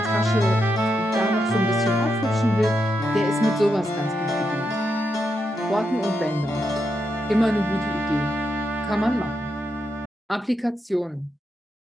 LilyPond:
<<
  \new Staff \with { instrumentName = "Violin" } { \time 4/4 \key d \minor \tempo 4 = 69 e''4 cis''4 d''4 cis''4 | a''4 f''16 g''8 a''16 bes''8 a''16 g''16 a''8 bes''16 c'''16 | f''1 | }
  \new Staff \with { instrumentName = "Oboe" } { \time 4/4 \key d \minor e'16 f'16 a'16 g'16 a'8 g'16 f'16 g'8 f'16 g'16 a'8 e'8 | e'8. r16 d'2~ d'8 r8 | d'1 | }
  \new Staff \with { instrumentName = "Harpsichord" } { \time 4/4 \key d \minor r8 <cis' e'>4 <cis' e'>8 r8 d'8 r8 <cis' e'>8 | r8 <a d'>4 <a d'>8 r8 <a d'>4 <a d'>8 | <d f a d' a'>1 | }
  \new Staff \with { instrumentName = "Harpsichord" } { \clef bass \time 4/4 \key d \minor a,4 a4 bes,4 a,4 | d4 f4 a4 f4 | r1 | }
  \new Staff \with { instrumentName = "Cello" } { \clef bass \time 4/4 \key d \minor a,4 a4 bes,4 a,4 | d4 f4 a4 f4 | d,1 | }
>>